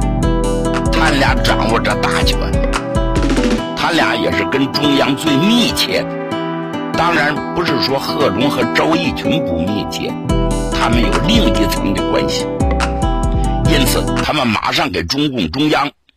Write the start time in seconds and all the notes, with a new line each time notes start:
Already playing: G1 E3 B3 G4 G5
0.00 B2 E3 G3 D4, closed hi-hat
0.04 E4
0.17 B2 E3
0.23 E1 E3 G3 B3 E4 G4 B4, closed hi-hat
0.28 E4
0.44 D4, open hi-hat
0.65 E4, closed hi-hat
0.75 clap
0.86 E1 C#5, closed hi-hat
0.96 E4, cross-stick
1.07 clap, closed hi-hat
1.17 D4
1.28 E1
1.37 E4
1.49 E4, closed hi-hat
1.69 D4, closed hi-hat
1.90 E4 B4, closed hi-hat
2.11 open hi-hat
2.21 E1 C#4
2.32 D4, closed hi-hat
2.43 B1
2.53 E1 C#4 C#5, closed hi-hat
2.64 cross-stick
2.74 clap, closed hi-hat
2.95 E1 E4, closed hi-hat
3.16 E1, snare, closed hi-hat
3.23 snare
3.30 snare
3.37 D4 B4, snare, closed hi-hat
3.44 snare
3.51 snare
3.58 E3 B3 E4 G4
3.80 D4
4.01 E4
4.32 E4
4.53 D4
4.74 E4
4.84 E4
5.05 D4
5.26 E4
5.58 C#4
5.69 D4
5.89 C#4
6.31 E4
6.73 D4
6.94 E4
7.15 D4
7.36 E4
7.68 E4
7.89 D4
8.08 E4
8.20 E4
8.41 D4
8.62 E4
8.93 C#4
9.04 D4
9.25 C#4
9.67 E4
10.09 D4
10.25 B2 E3
10.29 E1 E3 G3 E4 B4, closed hi-hat
10.35 E4
10.51 D4, open hi-hat
10.72 E4, closed hi-hat
10.82 clap
10.93 E1 C#5, closed hi-hat
11.03 E4, cross-stick
11.14 clap, closed hi-hat
11.24 D4
11.35 E1
11.45 E4
11.55 E4, closed hi-hat
11.76 D4, closed hi-hat
11.97 E4 B4, closed hi-hat
12.29 C#4
12.40 D4, closed hi-hat
12.60 B1 C#4 G5, closed hi-hat
12.71 cross-stick
12.81 clap, closed hi-hat
13.02 E1 E4, closed hi-hat
13.23 E1, closed hi-hat
13.34 G1
13.42 B2 E3 G3 D4, closed hi-hat
13.47 E4
13.60 B2 E3
13.65 E1 E3 G3 B3 E4 G4 B4, closed hi-hat
13.71 E4
13.86 D4, open hi-hat
14.07 E4, closed hi-hat
14.18 clap